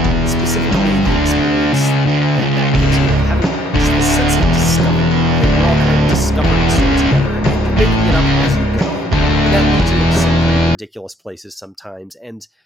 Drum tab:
CC |----------------|x-x-x-x-x-x-x-x-|x-x-x-x-x-x-x-x-|x-x-x-x-x-x-x-x-|
RD |x-x-x-x---------|----------------|----------------|----------------|
SD |---oo-----------|----o------oo---|----o-------o--o|----o------oo---|
BD |o-----o---------|o-----o---o-----|o-----o-o-----o-|o-----o---o-----|